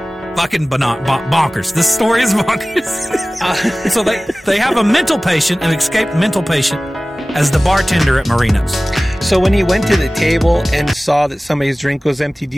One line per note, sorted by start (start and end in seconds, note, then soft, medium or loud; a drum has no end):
0.00 0.19 F#3 medium
0.00 0.19 E4 medium
0.00 0.19 F#4 medium
0.00 0.19 A4 medium
0.00 0.19 C#5 loud
0.22 0.34 F#3 medium
0.22 0.34 E4 medium
0.22 0.34 F#4 medium
0.22 0.34 A4 medium
0.22 0.34 C#5 medium
0.81 1.03 F#3 medium
0.81 1.03 E4 medium
0.81 1.03 F#4 medium
0.81 1.03 A4 medium
0.81 1.03 C#5 medium
1.05 1.75 F#3 loud
1.05 1.75 E4 medium
1.05 1.75 F#4 medium
1.05 1.75 A4 medium
1.05 1.75 C#5 loud
1.77 2.11 A3 loud
1.77 2.11 E4 medium
1.77 2.11 F#4 medium
1.77 2.11 A4 medium
1.77 2.11 E5 loud
2.14 2.83 A3 medium
2.14 2.83 E4 medium
2.14 2.83 F#4 medium
2.14 2.83 A4 medium
2.14 2.83 E5 loud
2.86 3.06 A3 medium
2.86 3.06 E4 medium
2.86 3.06 F#4 medium
2.86 3.06 A4 medium
2.86 3.06 C#5 medium
3.10 3.30 A3 medium
3.10 3.30 E4 medium
3.10 3.30 F#4 medium
3.10 3.30 A4 medium
3.10 3.30 F#5 medium
3.45 3.59 F#3 medium
3.45 3.59 E4 medium
3.45 3.59 F#4 medium
3.45 3.59 A4 medium
3.45 3.59 C#5 medium
3.69 4.03 F#3 medium
3.69 4.03 E4 medium
3.69 4.03 F#4 medium
3.69 4.03 A4 medium
3.69 4.03 C#5 medium
4.06 4.18 F#3 medium
4.06 4.18 E4 medium
4.06 4.18 F#4 medium
4.06 4.18 A4 medium
4.06 4.18 C#5 medium
4.65 4.87 F#3 medium
4.65 4.87 E4 medium
4.65 4.87 F#4 medium
4.65 4.87 A4 medium
4.65 4.87 C#5 medium
4.89 5.59 F#3 loud
4.89 5.59 E4 medium
4.89 5.59 F#4 medium
4.89 5.59 A4 medium
4.89 5.59 C#5 loud
5.61 5.95 C#3 medium
5.61 5.95 E4 medium
5.61 5.95 G#4 medium
5.61 5.95 B4 medium
5.61 5.95 D#5 loud
5.99 6.67 C#3 loud
5.99 6.67 E4 medium
5.99 6.67 G#4 medium
5.99 6.67 B4 medium
5.99 6.67 D#5 loud
6.70 6.90 C#3 medium
6.70 6.90 E4 medium
6.70 6.90 G#4 medium
6.70 6.90 B4 medium
6.70 6.90 C#5 loud
6.94 7.51 C#3 medium
6.94 7.51 E4 medium
6.94 7.51 G#4 medium
6.94 7.51 B4 medium
6.94 7.51 D#5 medium
7.18 snare medium
7.29 snare medium
7.42 snare medium
7.53 7.85 F#1 loud
7.53 7.87 F#3 medium
7.53 7.87 E4 medium
7.53 7.87 F#4 medium
7.53 7.87 A4 medium
7.53 7.87 C#5 loud
7.53 kick loud
7.53 closed hi-hat medium
7.53 crash loud
7.77 open hi-hat loud
7.90 8.21 F#1 medium
7.90 8.02 F#3 medium
7.90 8.02 E4 medium
7.90 8.02 F#4 medium
7.90 8.02 A4 medium
7.90 8.02 C#5 medium
7.90 closed hi-hat medium
8.01 kick loud
8.01 clap loud
8.01 closed hi-hat medium
8.25 8.57 F#1 loud
8.25 open hi-hat medium
8.38 closed hi-hat medium
8.49 8.71 F#3 medium
8.49 8.71 E4 medium
8.49 8.71 F#4 medium
8.49 8.71 A4 medium
8.49 8.71 C#5 medium
8.49 kick loud
8.49 closed hi-hat medium
8.62 8.93 F#1 medium
8.73 9.43 F#3 loud
8.73 9.43 E4 medium
8.73 9.43 F#4 medium
8.73 9.43 A4 medium
8.73 9.43 C#5 loud
8.73 open hi-hat loud
8.86 closed hi-hat medium
8.97 9.15 F#1 medium
8.97 kick loud
8.97 clap loud
8.97 closed hi-hat medium
9.21 9.39 E1 loud
9.21 cross-stick medium
9.21 open hi-hat medium
9.34 closed hi-hat medium
9.45 9.77 A1 loud
9.45 9.79 A3 loud
9.45 9.79 E4 medium
9.45 9.79 F#4 medium
9.45 9.79 A4 medium
9.45 9.79 E5 loud
9.45 kick loud
9.45 closed hi-hat medium
9.69 open hi-hat loud
9.82 10.13 A1 medium
9.82 10.51 A3 loud
9.82 10.51 E4 medium
9.82 10.51 F#4 medium
9.82 10.51 A4 medium
9.82 10.51 E5 loud
9.82 closed hi-hat medium
9.93 kick loud
9.93 clap loud
9.93 closed hi-hat medium
10.17 10.49 A1 medium
10.17 cross-stick medium
10.17 open hi-hat loud
10.30 closed hi-hat medium
10.41 kick loud
10.41 closed hi-hat medium
10.54 10.85 A1 medium
10.54 10.74 A3 medium
10.54 10.74 E4 medium
10.54 10.74 F#4 medium
10.54 10.74 A4 medium
10.54 10.74 C#5 loud
10.65 kick medium
10.65 open hi-hat loud
10.78 10.93 A3 medium
10.78 10.93 E4 medium
10.78 10.93 F#4 medium
10.78 10.93 A4 medium
10.78 10.93 F#5 loud
10.78 closed hi-hat medium
10.89 10.93 A1 loud
10.89 kick loud
10.89 clap loud
10.89 closed hi-hat medium